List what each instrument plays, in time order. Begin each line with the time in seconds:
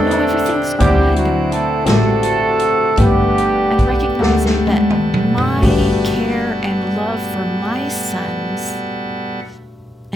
Already playing: double bass E2, tonewheel organ D3 C4 G4 B4, grand piano E3 C4 G4 B4 D5 D#5 E5, horn section A3 C4 D4 A4
0.11 closed hi-hat
0.46 closed hi-hat
0.79 double bass D2, grand piano D3 C4 E4 D5 F#5, tonewheel organ E3 C4 D4 F#5, horn section G3 C4 E4 G4, kick, closed hi-hat
1.15 horn section F#3 F#4, closed hi-hat
1.50 horn section A3 A4, closed hi-hat
1.85 double bass A1, horn section A3 C4 F#4 A4, grand piano C4 E4 F#4 G4, snare, closed hi-hat
1.94 grand piano A4
2.23 closed hi-hat
2.59 closed hi-hat
2.97 double bass G1, grand piano G2 A3 G4 B4 F#5, tonewheel organ G3 B3 G4 F#5, horn section G3 G4, kick, closed hi-hat
3.02 horn section B3 D4, tonewheel organ A4
3.38 closed hi-hat
3.79 kick, closed hi-hat
4.19 double bass D2, grand piano A3 G4 A4 F#5, snare
4.46 snare
4.67 high tom
4.90 mid tom
5.14 mid tom
5.38 floor tom
5.58 grand piano A3 F#4
5.63 double bass G1, grand piano G2 G4, tonewheel organ G3 B3 A4 F#5, kick, open hi-hat
5.68 grand piano B4